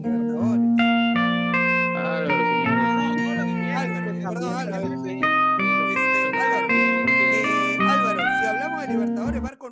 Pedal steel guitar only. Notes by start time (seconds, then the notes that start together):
0.79 F5
1.16 D5
1.54 C5
2.30 A#4
2.66 A#4
3.58 A4
5.23 D#5
5.59 D5
5.96 C5
6.33 A#4
6.69 C5
7.07 C5
7.44 D5
7.80 D#5
8.19 G5